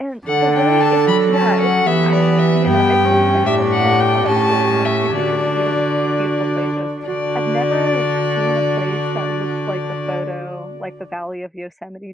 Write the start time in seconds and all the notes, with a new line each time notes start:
0.27 D3 D4 A4 F#5
0.55 G5
0.81 A5
1.07 F#3 B5
1.34 C#4 A5
1.61 F#5
1.86 E3 B3 G4 E5
2.13 D5
2.39 E5
2.66 G2 B3 G4 G5
3.05 C#4
3.46 A2 D4 G4 E5
3.72 F#5
4.00 G5
4.28 A2 C#4 G4 A5
4.86 E5
5.15 D3 D4 F#4 D5
7.07 D3 D4 F#4 D5